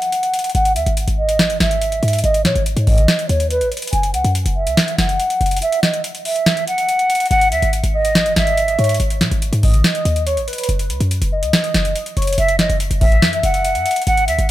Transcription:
Already playing: F#5
0.02 closed hi-hat
0.12 closed hi-hat
0.23 closed hi-hat
0.34 closed hi-hat
0.39 closed hi-hat
0.44 closed hi-hat
0.49 closed hi-hat
0.54 G#1 F#5, closed hi-hat
0.65 closed hi-hat
0.76 D#2 E5, closed hi-hat
0.86 G#1, closed hi-hat
0.97 closed hi-hat
1.08 G#1, closed hi-hat
1.18 D#5
1.29 closed hi-hat
1.39 snare, closed hi-hat
1.50 closed hi-hat
1.60 G#1 E5, snare, closed hi-hat
1.71 closed hi-hat
1.82 closed hi-hat
1.92 closed hi-hat
2.03 G#2, closed hi-hat
2.08 closed hi-hat
2.13 closed hi-hat
2.19 closed hi-hat
2.23 G#1 D#5, closed hi-hat
2.34 closed hi-hat
2.45 B2 C#5, snare, closed hi-hat
2.55 G#1, closed hi-hat
2.66 closed hi-hat
2.77 G#2, closed hi-hat
2.87 D#5, kick, open hi-hat
2.98 D#3, closed hi-hat
3.08 snare, closed hi-hat
3.19 closed hi-hat
3.29 D#2 C#5, closed hi-hat
3.40 closed hi-hat
3.50 B4, closed hi-hat
3.61 A1, closed hi-hat
3.72 closed hi-hat
3.77 closed hi-hat
3.82 closed hi-hat
3.87 closed hi-hat
3.93 F#1 G#5, closed hi-hat
4.03 closed hi-hat
4.14 C#2 F#5, closed hi-hat
4.24 F#2, closed hi-hat
4.35 closed hi-hat
4.46 F#1, closed hi-hat
4.56 E5
4.67 C#2, closed hi-hat
4.77 snare, closed hi-hat
4.88 closed hi-hat
4.98 F#1 F#5, snare, closed hi-hat
5.09 closed hi-hat
5.20 closed hi-hat
5.30 closed hi-hat
5.41 F#1, closed hi-hat
5.46 closed hi-hat
5.51 closed hi-hat
5.57 closed hi-hat
5.62 E5, closed hi-hat
5.72 closed hi-hat
5.83 D#5, snare, closed hi-hat
5.94 closed hi-hat
6.04 closed hi-hat
6.15 closed hi-hat
6.25 E5, open hi-hat
6.36 closed hi-hat
6.46 snare, closed hi-hat
6.57 closed hi-hat
6.67 F#5, closed hi-hat
6.78 closed hi-hat
6.89 closed hi-hat
6.99 closed hi-hat
7.10 closed hi-hat
7.15 closed hi-hat
7.20 closed hi-hat
7.26 closed hi-hat
7.30 G#1 F#5, closed hi-hat
7.41 closed hi-hat
7.52 D#2 E5, closed hi-hat
7.62 G#1, closed hi-hat
7.73 closed hi-hat
7.84 G#1, closed hi-hat
7.94 D#5
8.05 closed hi-hat
8.15 snare, closed hi-hat
8.26 closed hi-hat
8.36 G#1 E5, snare, closed hi-hat
8.47 closed hi-hat
8.57 closed hi-hat
8.68 closed hi-hat
8.79 G#2 C#5, closed hi-hat
8.84 closed hi-hat
8.89 closed hi-hat
8.94 closed hi-hat
9.00 G#1, closed hi-hat
9.10 closed hi-hat
9.21 B2, snare, closed hi-hat
9.31 G#1, closed hi-hat
9.42 closed hi-hat
9.53 G#2, closed hi-hat
9.63 D#5, kick, open hi-hat
9.74 D#3, closed hi-hat
9.84 snare, closed hi-hat
9.95 closed hi-hat
10.05 D#2, closed hi-hat
10.16 closed hi-hat
10.27 C#5, closed hi-hat
10.37 A1, closed hi-hat
10.48 B4, closed hi-hat
10.53 closed hi-hat
10.58 closed hi-hat
10.64 closed hi-hat
10.69 F#1, closed hi-hat
10.79 closed hi-hat
10.90 C#2, closed hi-hat
11.01 F#2, closed hi-hat
11.11 closed hi-hat
11.22 F#1, closed hi-hat
11.32 D#5
11.43 C#2, closed hi-hat
11.53 snare, closed hi-hat
11.64 closed hi-hat
11.74 F#1, snare, closed hi-hat
11.85 closed hi-hat
11.96 closed hi-hat
12.06 closed hi-hat
12.17 F#1 C#5, closed hi-hat
12.22 closed hi-hat
12.27 closed hi-hat
12.33 closed hi-hat
12.38 F#1 E5, closed hi-hat
12.48 closed hi-hat
12.59 D#5, snare, closed hi-hat
12.69 F#1, closed hi-hat
12.80 closed hi-hat
12.91 F#1, closed hi-hat
13.01 E5, kick, open hi-hat
13.12 closed hi-hat
13.22 F#2, snare, closed hi-hat
13.33 closed hi-hat
13.43 F#1 F#5, closed hi-hat
13.54 closed hi-hat
13.65 closed hi-hat
13.75 F#2, closed hi-hat
13.86 closed hi-hat
13.91 closed hi-hat
13.96 closed hi-hat
14.02 closed hi-hat
14.06 G#1 F#5, closed hi-hat
14.17 closed hi-hat
14.28 D#2 E5, closed hi-hat
14.38 G#1, closed hi-hat

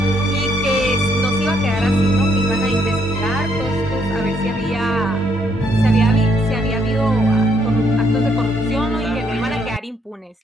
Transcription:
Already playing: G1 G2 G3 D4 A#4 D6
0.34 D4 A#4
0.80 G1 G2
1.28 D4 A#4
1.57 G2
1.62 A#3
1.66 E4
1.70 A#4 E6
1.75 G1 G2 E4 A#4 E6
2.22 E4 A#4
2.69 G1 G2
3.16 E4 A#4 C6
3.64 G1 G2 A#5
4.13 E4 A#4
4.62 G1 G2
5.11 E4 A#4
5.43 A2
5.48 A3
5.53 E4
5.57 A2 C#5 A5
5.61 A1 A2 A5
6.10 C#4 A4 E5
6.59 A1 A2
7.09 C#4 A4 G5
7.42 A#2
7.47 A3
7.52 D4
7.56 A#1 A#2 D4 A4 D5 F5
7.60 F5
8.09 D4 A4
8.60 A#1 A#2
9.12 D4 A4 G5
9.48 A2
9.52 A3
9.57 F4
9.62 D5
9.66 A1 A2 A5

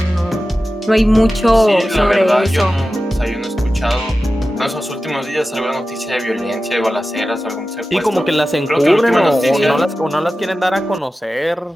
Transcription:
Already playing: D#2 G3 D#4 F4 D5
0.00 cabasa
0.17 open hi-hat, cabasa
0.31 G3 D#4 F4 D5, low conga, cabasa
0.50 D#1, kick, open hi-hat, cabasa
0.65 cabasa
0.82 open hi-hat, cabasa
0.97 D#1, cabasa
1.14 G3 D#4 F4 D5, kick, open hi-hat, low conga, cabasa
1.29 finger snap, cabasa
1.48 D#1, open hi-hat, cabasa
1.63 cabasa
1.80 open hi-hat, cabasa
1.94 F1 G#3 F4 G4 G5, low conga, cabasa
2.13 finger snap, open hi-hat, cabasa
2.28 cabasa
2.46 F2, open hi-hat, cabasa
2.60 finger snap, cabasa
2.78 open hi-hat, low conga, cabasa
2.92 G#3 C4 D4 A#4, cabasa
3.11 F1, kick, open hi-hat, cabasa
3.26 cabasa
3.44 open hi-hat, cabasa
3.58 A#1, low conga, cabasa
3.76 kick, open hi-hat, cabasa
3.91 finger snap, cabasa
4.09 A#1, kick, open hi-hat, cabasa
4.23 G#3 C4 D4 G#4, kick, cabasa
4.42 open hi-hat, low conga, cabasa
4.55 A#3 F4 G4 D5, cabasa
4.75 cabasa
4.90 cabasa
5.08 cabasa
5.22 cabasa
5.40 cabasa
5.54 A#3 F4 G4 D5, cabasa
5.73 cabasa
5.87 cabasa
6.06 cabasa
6.20 cabasa
6.36 A#3 F4 G4 D5, cabasa
6.52 cabasa
6.70 cabasa
6.85 cabasa
7.03 cabasa
7.16 C4 D#4 A#4 F5, cabasa
7.36 cabasa
7.50 cabasa
7.68 cabasa
7.83 cabasa
8.01 cabasa
8.13 C4 D#4 A#4 D5, cabasa
8.33 cabasa
8.48 cabasa
8.66 cabasa
8.80 cabasa
8.99 cabasa
9.12 C4 D#4 A#4 D5, cabasa
9.31 cabasa
9.46 cabasa
9.64 cabasa
9.76 G3 D#4 F4 D5, cabasa
9.96 cabasa
10.11 cabasa
10.29 cabasa
10.43 cabasa
10.62 cabasa
10.75 G3 D#4 F4 D5, cabasa
10.94 cabasa

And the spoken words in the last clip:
no, no hay mucho sobre eso. o sea, yo no he escuchado en esos últimos días alguna noticia de violencia, de balaceras o algún secuestro. Y como que las encubren o, no las, quieren dar a conocer